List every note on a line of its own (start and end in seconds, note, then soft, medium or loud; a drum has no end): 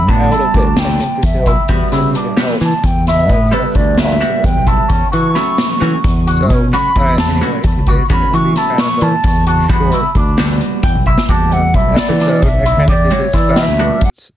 0.00 0.11 B5 medium
0.08 0.30 A2 medium
0.08 0.73 G3 medium
0.08 0.73 B3 medium
0.08 0.25 B3 medium
0.08 0.74 D4 medium
0.08 0.74 F#4 medium
0.08 0.81 A5 loud
0.08 kick medium
0.08 closed hi-hat medium
0.08 shaker medium
0.32 0.48 E4 medium
0.32 closed hi-hat soft
0.54 0.76 D2 medium
0.54 0.87 D4 medium
0.54 kick medium
0.54 closed hi-hat medium
0.54 shaker soft
0.77 0.99 D2 medium
0.77 1.27 G5 medium
0.77 snare loud
0.77 closed hi-hat medium
0.77 shaker soft
1.00 closed hi-hat medium
1.00 shaker medium
1.23 1.34 E2 medium
1.23 1.93 E5 medium
1.23 kick loud
1.23 closed hi-hat medium
1.34 1.56 B1 medium
1.46 1.63 E4 medium
1.46 kick medium
1.46 closed hi-hat medium
1.68 1.80 E2 medium
1.68 2.33 G3 medium
1.68 2.33 B3 medium
1.68 1.86 B3 medium
1.68 2.34 D4 medium
1.68 2.34 F#4 medium
1.68 kick medium
1.68 closed hi-hat medium
1.68 shaker medium
1.92 2.14 C#3 medium
1.92 2.08 E4 medium
1.92 snare soft
1.92 closed hi-hat medium
2.15 2.47 D4 medium
2.15 closed hi-hat medium
2.15 shaker soft
2.37 2.53 G3 medium
2.37 2.54 B3 medium
2.37 2.54 D4 medium
2.37 2.54 F#4 medium
2.37 snare loud
2.37 closed hi-hat medium
2.37 shaker soft
2.61 2.72 E3 medium
2.61 2.87 A5 medium
2.61 snare soft
2.61 closed hi-hat medium
2.61 shaker medium
2.84 3.30 E2 medium
2.84 3.08 G5 medium
2.84 kick loud
2.84 closed hi-hat medium
3.07 3.23 E4 medium
3.07 3.55 E5 medium
3.07 snare soft
3.07 closed hi-hat medium
3.29 3.51 A2 medium
3.29 3.46 B3 medium
3.29 kick medium
3.29 closed hi-hat medium
3.29 shaker medium
3.51 4.16 G3 medium
3.51 4.17 B3 medium
3.51 4.17 D4 medium
3.51 3.68 E4 medium
3.51 4.17 A4 medium
3.51 3.77 B4 medium
3.51 closed hi-hat medium
3.51 shaker soft
3.75 3.97 D2 medium
3.75 4.07 D4 medium
3.75 4.00 D5 medium
3.75 kick medium
3.75 closed hi-hat medium
3.98 4.20 D2 medium
3.98 4.47 E5 medium
3.98 snare loud
3.98 closed hi-hat medium
3.98 shaker soft
4.20 4.85 G3 medium
4.20 4.85 B3 soft
4.20 4.85 D4 soft
4.20 4.85 F#4 medium
4.20 closed hi-hat medium
4.20 shaker medium
4.44 4.55 E2 medium
4.44 4.69 G5 medium
4.44 kick loud
4.44 closed hi-hat medium
4.57 4.78 B1 medium
4.67 4.83 E4 medium
4.67 5.11 A5 medium
4.67 kick medium
4.67 closed hi-hat medium
4.88 5.01 E2 medium
4.88 5.05 C#4 medium
4.88 kick loud
4.88 closed hi-hat medium
4.88 shaker medium
5.12 5.35 E3 medium
5.12 5.28 F#4 medium
5.12 6.23 C#6 medium
5.12 closed hi-hat medium
5.35 5.79 F#3 medium
5.35 5.79 A3 medium
5.35 5.80 C#4 medium
5.35 5.67 E4 medium
5.35 5.80 F#4 medium
5.35 snare soft
5.35 closed hi-hat medium
5.35 shaker soft
5.58 snare loud
5.58 closed hi-hat medium
5.58 shaker soft
5.80 5.92 E3 medium
5.80 5.97 F#3 medium
5.80 5.97 A3 medium
5.80 5.97 C#4 medium
5.80 5.97 F#4 medium
5.80 closed hi-hat medium
5.80 shaker soft
6.04 6.50 E2 medium
6.04 kick loud
6.04 closed hi-hat medium
6.27 6.43 F#4 medium
6.27 closed hi-hat medium
6.50 6.72 B2 medium
6.50 6.66 C#4 medium
6.50 kick medium
6.50 closed hi-hat medium
6.50 shaker soft
6.73 6.89 F#3 medium
6.73 6.89 A3 medium
6.73 6.89 C#4 medium
6.73 6.89 F#4 medium
6.73 7.16 B5 loud
6.73 closed hi-hat medium
6.96 7.18 E2 medium
6.96 7.28 E4 medium
6.96 kick medium
6.96 closed hi-hat medium
6.96 shaker soft
7.18 7.40 E2 medium
7.18 7.40 A5 medium
7.18 snare loud
7.18 closed hi-hat medium
7.18 shaker soft
7.41 7.57 F#3 medium
7.41 7.58 A3 medium
7.41 7.58 C#4 medium
7.41 7.58 F#4 medium
7.41 closed hi-hat medium
7.41 shaker medium
7.64 7.75 E2 medium
7.64 kick loud
7.64 closed hi-hat medium
7.77 7.98 C#2 medium
7.86 8.03 F#4 medium
7.86 kick medium
7.86 closed hi-hat medium
8.09 8.21 E2 medium
8.09 8.74 F#3 medium
8.09 8.74 A3 medium
8.09 8.74 C#4 medium
8.09 8.27 C#4 medium
8.09 8.75 F#4 medium
8.09 8.36 B5 loud
8.09 kick loud
8.09 closed hi-hat medium
8.09 shaker medium
8.33 8.55 E3 medium
8.33 8.49 F#4 medium
8.33 8.59 C#6 loud
8.33 closed hi-hat medium
8.56 8.88 E4 medium
8.56 8.81 A5 medium
8.56 snare soft
8.56 closed hi-hat medium
8.56 shaker soft
8.78 9.04 C#6 loud
8.78 snare loud
8.78 closed hi-hat medium
8.78 shaker soft
9.01 9.12 E3 loud
9.01 9.48 A5 medium
9.01 closed hi-hat medium
9.01 shaker medium
9.24 9.67 E2 medium
9.24 kick loud
9.24 snare soft
9.24 closed hi-hat medium
9.46 9.63 F#4 medium
9.46 9.69 A5 medium
9.46 closed hi-hat medium
9.69 9.91 E2 medium
9.69 10.01 G3 medium
9.69 10.02 B3 medium
9.69 9.86 B3 medium
9.69 10.02 D4 medium
9.69 10.02 F#4 medium
9.69 10.14 B5 medium
9.69 kick loud
9.69 closed hi-hat medium
9.69 shaker medium
9.92 10.09 E4 medium
9.92 closed hi-hat medium
9.92 shaker soft
10.15 10.37 D2 medium
10.15 10.48 D4 medium
10.15 kick medium
10.15 closed hi-hat medium
10.38 10.60 D2 medium
10.38 11.02 G3 medium
10.38 11.02 B3 medium
10.38 11.02 D4 medium
10.38 11.02 F#4 medium
10.38 snare loud
10.38 closed hi-hat medium
10.61 closed hi-hat medium
10.61 shaker medium
10.83 10.94 E2 medium
10.83 11.05 G5 medium
10.83 kick loud
10.83 closed hi-hat medium
10.83 shaker soft
10.95 11.17 B1 medium
11.06 11.22 E4 medium
11.06 11.28 E5 medium
11.06 kick medium
11.18 snare medium
11.28 11.72 E2 medium
11.28 11.93 G3 medium
11.28 11.93 A3 soft
11.28 11.93 D4 medium
11.28 11.93 F#4 medium
11.28 11.61 G4 medium
11.28 11.54 A5 loud
11.28 kick medium
11.28 closed hi-hat medium
11.28 shaker medium
11.51 11.77 F#5 loud
11.51 closed hi-hat soft
11.74 11.96 B1 medium
11.74 12.06 E4 medium
11.74 12.00 E5 medium
11.74 kick medium
11.74 closed hi-hat medium
11.96 12.46 D5 medium
11.96 snare loud
11.96 closed hi-hat medium
12.09 12.41 E3 medium
12.20 12.52 D4 medium
12.20 snare soft
12.20 closed hi-hat medium
12.20 shaker medium
12.42 12.75 B1 medium
12.42 12.89 E5 medium
12.42 kick loud
12.42 closed hi-hat medium
12.42 shaker soft
12.65 12.81 E4 medium
12.65 closed hi-hat medium
12.77 12.87 D2 medium
12.87 13.09 E2 medium
12.87 13.20 G4 medium
12.87 13.13 D5 medium
12.87 kick loud
12.87 closed hi-hat medium
12.87 shaker soft
13.10 13.27 G3 medium
13.10 13.27 A3 medium
13.10 13.27 D4 soft
13.10 13.27 F#4 medium
13.10 13.38 C#5 medium
13.10 closed hi-hat medium
13.33 13.66 E3 medium
13.33 13.65 E4 medium
13.33 13.60 D5 medium
13.33 kick medium
13.33 snare soft
13.33 closed hi-hat medium
13.56 14.06 E5 medium
13.56 snare loud
13.56 closed hi-hat medium
13.68 13.89 D2 medium
13.79 14.10 G3 medium
13.79 14.10 A3 soft
13.79 14.10 D4 medium
13.79 14.10 F#4 medium
13.79 closed hi-hat medium
13.79 shaker medium
14.01 14.10 F#5 medium
14.01 kick loud
14.01 closed hi-hat medium
14.01 shaker soft